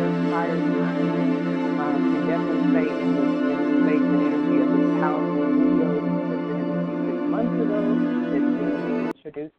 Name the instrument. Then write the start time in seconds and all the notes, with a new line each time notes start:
ambient pad
Already playing: F3 C4 D4 E4 A4
5.06 F3
5.74 B3
6.12 E4
8.08 A4
8.22 G4